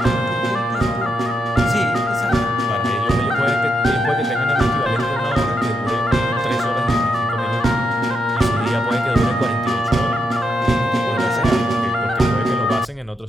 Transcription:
Already playing: bagpipes A#2 A#3
0.01 bagpipes C5 F5
0.05 concert bass drum, snare
0.31 snare
0.43 snare
0.55 bagpipes D5
0.75 bagpipes F5
0.81 bagpipes D#5, concert bass drum, snare
1.02 bagpipes F5
1.06 bagpipes D5
1.19 snare
1.26 bagpipes D#5
1.31 bagpipes D5
1.45 snare
1.56 bagpipes F5, concert bass drum, snare
1.95 bagpipes D#5, snare
2.07 bagpipes F5
2.21 snare
2.29 bagpipes D5 G5, concert bass drum, snare
2.59 snare
2.84 snare
3.09 bagpipes D#5, concert bass drum, snare
3.31 bagpipes F5 G5, snare
3.47 snare
3.85 bagpipes G5, concert bass drum, snare
4.05 bagpipes G5 A5
4.23 snare
4.35 bagpipes F5
4.48 snare
4.56 bagpipes G5
4.60 bagpipes D5, concert bass drum, snare
4.86 bagpipes C5
4.96 bagpipes D5 F5, snare
5.03 bagpipes C5
5.16 bagpipes A#4 C5
5.24 snare
5.32 bagpipes D#5 F5
5.36 concert bass drum, snare
5.58 bagpipes D#5 F5
5.62 snare
5.87 bagpipes D5, snare
6.07 bagpipes F5
6.12 bagpipes C5, concert bass drum, snare
6.33 bagpipes D5
6.37 bagpipes C5, snare
6.51 snare
6.60 bagpipes D5 F5
6.76 snare
6.88 bagpipes D#5, concert bass drum, snare
7.14 bagpipes D5, snare
7.29 bagpipes D5 F5
7.38 bagpipes C5
7.52 snare
7.60 bagpipes A#4 D5
7.64 concert bass drum, snare
7.90 snare
8.02 snare
8.10 bagpipes C5
8.15 bagpipes A#4
8.28 snare
8.37 bagpipes D5 F5, concert bass drum, snare
8.57 bagpipes G#4 F5
8.66 bagpipes A#4, snare
8.91 bagpipes F5, snare
9.15 bagpipes D#5, concert bass drum, snare
9.23 bagpipes D5
9.31 bagpipes D#5
9.41 snare
9.66 bagpipes D5, snare
9.88 bagpipes D5 F5
9.92 concert bass drum, snare
10.13 bagpipes D5 F5
10.30 bagpipes F5, snare
10.36 bagpipes D5
10.42 bagpipes C5
10.68 concert bass drum, snare
10.94 snare
11.17 bagpipes A#4, snare
11.43 bagpipes D5, concert bass drum, snare
11.57 snare
11.69 snare
11.82 snare
11.94 bagpipes F5
12.09 bagpipes F5 G5
12.19 bagpipes D#5, concert bass drum, snare
12.45 snare
12.69 bagpipes D5, snare

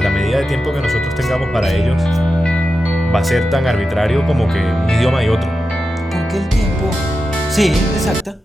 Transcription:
Already playing: picked electric bass D2, clean electric guitar D3 D4, harmonium G3 D4 F#4 B4
0.00 clean electric guitar B4, vibraphone D5
0.42 clean electric guitar D4
0.81 vibraphone B4, clean electric guitar B4
1.24 clean electric guitar F#4
1.63 picked electric bass E2, clean electric guitar E3, harmonium G3 E4 B4, vibraphone D5
2.06 clean electric guitar D4
2.46 clean electric guitar B4
2.85 clean electric guitar D4, vibraphone B4
3.27 clean electric guitar B4
3.67 clean electric guitar E4, vibraphone D5
4.07 picked electric bass E2, clean electric guitar E3, harmonium A3 G4 C5
4.49 clean electric guitar C4
4.89 clean electric guitar A4, vibraphone D5
5.30 clean electric guitar C4
5.70 clean electric guitar A4, vibraphone C5
6.12 clean electric guitar G4
6.51 picked electric bass D2, clean electric guitar D3, harmonium D4 F#4 C5, vibraphone C5, kick, closed hi-hat
6.92 clean electric guitar C4, closed hi-hat
7.33 clean electric guitar A4, closed hi-hat
7.73 clean electric guitar C4, vibraphone A4, kick, snare, closed hi-hat
8.14 clean electric guitar A4, closed hi-hat

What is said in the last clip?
la medida de tiempo que nosotros tengamos para ellos va a ser tan arbitrario como que un idioma y otro. ¿por qué el tiempo? Sí, exacto.